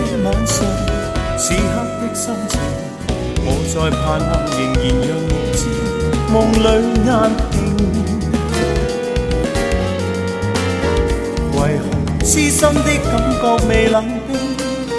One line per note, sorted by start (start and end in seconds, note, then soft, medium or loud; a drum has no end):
0.00 0.47 B3 medium
0.00 0.89 C#4 loud
0.00 0.48 D4 medium
0.00 0.48 F4 medium
0.00 0.48 G#4 medium
0.00 0.27 C#5 medium
0.05 0.28 B1 medium
0.05 0.36 B4 medium
0.05 closed hi-hat medium
0.33 0.56 A1 medium
0.33 0.63 D5 medium
0.33 kick medium
0.33 closed hi-hat medium
0.47 0.86 B3 medium
0.47 0.88 D4 medium
0.47 0.58 D4 medium
0.47 0.58 F4 medium
0.47 0.88 F4 medium
0.47 0.59 G#4 medium
0.47 0.87 G#4 medium
0.47 0.87 C#5 medium
0.47 closed hi-hat medium
0.60 0.88 G#1 medium
0.60 2.82 E5 loud
0.60 snare loud
0.76 snare soft
0.76 closed hi-hat soft
0.87 1.11 F#1 medium
0.87 1.14 B3 medium
0.87 1.05 E4 medium
0.87 1.14 E4 medium
0.87 1.05 F#4 medium
0.87 1.14 F#4 medium
0.87 1.16 G#4 medium
0.87 1.05 B4 loud
0.87 1.14 C#5 medium
0.87 kick loud
0.87 open hi-hat medium
1.04 closed hi-hat soft
1.15 1.35 F#1 medium
1.15 1.34 B3 loud
1.15 1.29 E4 loud
1.15 1.34 E4 medium
1.15 1.29 F#4 loud
1.15 1.35 F#4 medium
1.15 1.29 B4 loud
1.15 1.35 C#5 medium
1.15 kick loud
1.15 snare loud
1.15 crash medium
1.57 1.76 F#1 loud
1.57 1.76 B3 loud
1.57 1.71 E4 loud
1.57 1.76 E4 loud
1.57 1.72 F#4 loud
1.57 1.77 F#4 loud
1.57 1.71 B4 loud
1.57 1.77 C#5 loud
1.57 kick loud
1.57 snare loud
2.53 2.73 F#1 medium
2.53 2.72 B3 loud
2.53 2.72 E4 medium
2.53 2.68 E4 medium
2.53 2.73 F#4 loud
2.53 2.68 F#4 loud
2.53 2.68 B4 loud
2.53 2.73 C#5 medium
2.53 kick loud
2.53 snare loud
3.08 3.28 B1 medium
3.08 3.27 B3 loud
3.08 3.28 D#4 medium
3.08 3.28 F#4 loud
3.08 3.28 G#4 medium
3.08 3.28 C#5 loud
3.08 kick loud
3.08 snare loud
3.08 crash medium
3.36 3.72 E2 loud
3.36 5.28 E3 medium
3.36 3.43 G3 medium
3.36 9.68 B3 medium
3.36 3.95 D#4 medium
3.36 3.95 E4 medium
3.36 5.28 F#4 medium
3.36 3.96 F#4 medium
3.36 5.28 G#4 loud
3.36 3.96 B4 medium
3.36 9.67 D#5 medium
3.36 kick loud
3.36 crash loud
3.42 3.98 G#3 medium
3.51 snare soft
3.51 closed hi-hat medium
3.65 closed hi-hat medium
3.79 3.89 D#2 medium
3.79 closed hi-hat medium
3.92 4.15 C#2 medium
3.92 4.09 D#5 loud
3.92 snare loud
4.07 4.21 C#5 loud
4.07 closed hi-hat medium
4.19 4.42 B1 medium
4.19 4.68 G#3 medium
4.19 4.68 D#4 medium
4.19 4.69 E4 medium
4.19 4.69 F#4 medium
4.19 4.69 B4 medium
4.19 4.49 E5 loud
4.19 closed hi-hat medium
4.34 kick medium
4.34 snare soft
4.34 closed hi-hat medium
4.47 4.75 D#5 loud
4.47 closed hi-hat loud
4.62 closed hi-hat soft
4.74 4.97 A#1 medium
4.74 5.60 B4 loud
4.74 kick loud
4.74 closed hi-hat medium
4.89 5.30 G#3 medium
4.89 5.29 D#4 medium
4.89 5.30 E4 medium
4.89 5.29 F#4 medium
4.89 5.30 B4 medium
4.89 kick loud
4.89 snare soft
4.89 closed hi-hat medium
5.03 snare loud
5.18 closed hi-hat soft
5.30 5.88 B1 medium
5.30 6.19 B3 medium
5.30 6.19 C#4 medium
5.30 6.19 D#4 medium
5.30 6.19 F#4 medium
5.30 5.37 A4 medium
5.30 7.76 A#4 medium
5.30 kick loud
5.30 crash medium
5.38 6.22 A#4 medium
5.45 closed hi-hat medium
5.57 6.15 A#4 loud
5.57 closed hi-hat medium
5.72 snare soft
5.72 closed hi-hat medium
5.86 closed hi-hat medium
6.00 6.11 D#2 medium
6.00 closed hi-hat medium
6.13 6.40 C#2 medium
6.13 6.70 G#4 medium
6.13 snare loud
6.28 closed hi-hat medium
6.40 6.63 B1 medium
6.40 6.90 B3 medium
6.40 6.90 C#4 medium
6.40 6.90 D#4 medium
6.40 6.90 F#4 medium
6.40 6.48 A4 medium
6.40 closed hi-hat medium
6.48 6.93 A#4 medium
6.55 kick loud
6.55 snare soft
6.55 closed hi-hat medium
6.68 7.51 F#4 medium
6.68 kick medium
6.68 closed hi-hat loud
6.83 closed hi-hat soft
6.95 7.18 A#1 medium
6.95 kick loud
6.95 closed hi-hat medium
7.11 7.59 B3 medium
7.11 7.59 C#4 medium
7.11 7.17 D4 medium
7.11 7.59 F#4 medium
7.11 7.59 A#4 medium
7.11 closed hi-hat medium
7.18 7.62 D#4 medium
7.24 snare loud
7.39 kick medium
7.39 snare soft
7.39 closed hi-hat soft
7.51 7.74 D#2 medium
7.51 closed hi-hat medium
7.66 closed hi-hat medium
7.78 8.14 E2 medium
7.78 9.70 E3 medium
7.78 8.37 B3 medium
7.78 8.37 D#4 medium
7.78 8.38 E4 medium
7.78 9.69 F#4 medium
7.78 8.38 F#4 medium
7.78 13.94 G#4 loud
7.78 8.38 G#4 medium
7.78 kick loud
7.78 closed hi-hat medium
7.94 snare soft
7.94 closed hi-hat medium
8.07 closed hi-hat medium
8.21 8.31 D#2 medium
8.21 closed hi-hat medium
8.34 8.57 D#2 loud
8.34 8.51 G#4 medium
8.34 snare loud
8.49 8.63 A#4 medium
8.49 closed hi-hat medium
8.61 8.84 C#2 medium
8.61 9.10 B3 medium
8.61 9.10 D#4 medium
8.61 9.11 E4 medium
8.61 9.11 F#4 medium
8.61 8.69 G4 medium
8.61 9.44 B4 loud
8.61 closed hi-hat medium
8.69 9.14 G#4 medium
8.76 kick loud
8.76 snare soft
8.76 closed hi-hat medium
8.89 closed hi-hat loud
9.03 closed hi-hat soft
9.16 9.39 B1 medium
9.16 kick loud
9.16 closed hi-hat medium
9.31 9.72 B3 medium
9.31 9.72 D#4 medium
9.31 9.71 E4 medium
9.31 9.71 F#4 medium
9.31 9.38 G4 medium
9.31 kick loud
9.31 snare soft
9.31 closed hi-hat medium
9.39 9.71 G#4 medium
9.44 10.01 C#5 loud
9.44 snare loud
9.59 snare soft
9.59 closed hi-hat soft
9.71 10.30 F#2 loud
9.71 12.18 F#3 medium
9.71 10.61 A#3 medium
9.71 10.61 C#4 medium
9.71 12.18 C#4 medium
9.71 12.18 E4 medium
9.71 10.61 E4 medium
9.71 10.61 F#4 medium
9.71 10.61 G#4 medium
9.71 12.18 A#4 medium
9.71 kick loud
9.71 crash medium
9.87 closed hi-hat medium
9.99 11.65 A#4 loud
9.99 closed hi-hat medium
10.14 closed hi-hat medium
10.28 closed hi-hat medium
10.42 10.53 G#2 medium
10.42 closed hi-hat medium
10.54 10.77 F#2 medium
10.54 10.64 E4 loud
10.54 10.64 F#4 loud
10.54 10.64 A#4 loud
10.54 snare loud
10.70 closed hi-hat medium
10.82 11.05 E2 medium
10.82 11.31 A#3 loud
10.82 11.32 C#4 loud
10.82 11.00 E4 loud
10.82 11.32 E4 medium
10.82 11.00 F#4 loud
10.82 11.32 F#4 loud
10.82 11.32 G#4 loud
10.82 11.00 A#4 loud
10.82 open hi-hat medium
10.97 kick loud
10.97 closed hi-hat medium
11.10 kick medium
11.10 closed hi-hat medium
11.24 closed hi-hat medium
11.37 11.60 D#2 medium
11.37 kick loud
11.37 closed hi-hat medium
11.52 12.01 A#3 medium
11.52 12.01 C#4 medium
11.52 12.01 E4 medium
11.52 12.01 F#4 medium
11.52 12.01 G#4 medium
11.52 snare soft
11.52 closed hi-hat medium
11.65 12.17 D#5 medium
11.65 high tom medium
11.92 12.16 D#2 medium
11.92 mid tom medium
12.07 floor tom loud
12.20 12.56 E2 loud
12.20 13.94 E3 medium
12.20 12.79 B3 medium
12.20 13.94 B3 medium
12.20 12.80 D#4 medium
12.20 12.80 E4 medium
12.20 13.94 F#4 medium
12.20 12.80 F#4 medium
12.20 12.80 G#4 medium
12.20 13.94 D#5 medium
12.20 kick loud
12.20 crash medium
12.36 snare soft
12.36 closed hi-hat medium
12.48 closed hi-hat medium
12.63 12.73 D#2 medium
12.63 closed hi-hat medium
12.76 12.99 C#2 medium
12.76 12.93 D#5 loud
12.76 snare loud
12.91 13.06 C#5 loud
12.91 closed hi-hat medium
13.03 13.26 B1 medium
13.03 13.53 B3 medium
13.03 13.53 D#4 medium
13.03 13.53 E4 medium
13.03 13.53 F#4 medium
13.03 13.53 G#4 loud
13.03 13.34 E5 loud
13.03 closed hi-hat medium
13.18 kick loud
13.18 snare soft
13.18 closed hi-hat medium
13.31 13.61 D#5 loud
13.31 closed hi-hat loud
13.46 closed hi-hat soft
13.58 13.81 A#1 medium
13.58 13.94 B4 loud
13.58 kick loud
13.58 closed hi-hat medium
13.74 13.94 B3 medium
13.74 13.94 D#4 medium
13.74 13.94 E4 medium
13.74 13.94 F#4 medium
13.74 13.94 G#4 medium
13.74 kick loud
13.74 snare soft
13.74 closed hi-hat medium
13.87 snare loud